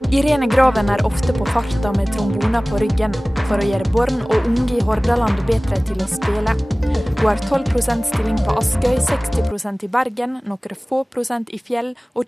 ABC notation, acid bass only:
X:1
M:4/4
L:1/16
Q:1/4=126
K:Am
V:1 name="Acid bass" clef=bass
A,,, z _B,, z2 A, B,, A,, A,, E, D, C, A,,, z B,, z | z A, _B,, A,, A,, E, D, C, A,,, z B,, z2 A, B,, A,, | A,, E, D, C, A,,, z _B,, z2 A, A, A,, A, C, A,, G,, | D, A, G, F, D,, z E, z2 D E, D, D, A, G, F, |
D,, z E, z2 D E, D, D, A, G, F, D,, z E, z |]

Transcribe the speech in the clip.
Irene Graven er ofte på farta med tromboner på ryggen, for å gjøre barn og unge i Hordaland bedre til å spille. Hun har 12% stilling på Askøy, 60% i Bergen, noen få prosent i Fjell og